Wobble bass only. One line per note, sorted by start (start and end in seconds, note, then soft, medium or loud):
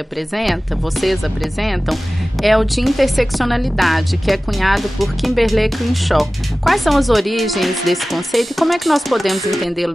0.48 0.60 F1 medium
0.63 0.84 F1 medium
0.86 1.18 F1 medium
1.20 1.42 F1 medium
1.44 1.66 F1 medium
1.67 1.90 F1 medium
1.91 2.27 F2 medium
2.29 2.75 G#1 medium
2.77 2.98 F1 medium
3.01 3.33 F1 medium
3.34 3.80 F1 medium
3.82 4.18 F2 medium
4.20 4.28 G#1 medium
4.29 4.41 F1 medium
4.44 4.65 F1 medium
4.67 4.99 F1 medium
5.01 5.23 F1 medium
5.25 5.47 F1 loud
5.48 5.71 F1 medium
5.72 6.08 F2 medium
6.10 6.56 G#1 medium
6.58 6.79 F1 medium
6.82 7.14 F1 medium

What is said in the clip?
apresenta, vocês apresentam, é o de interseccionalidade, que é cunhado por Kimberley Crenshaw. Quais são as origens desse conceito e como é que nós podemos entendê-lo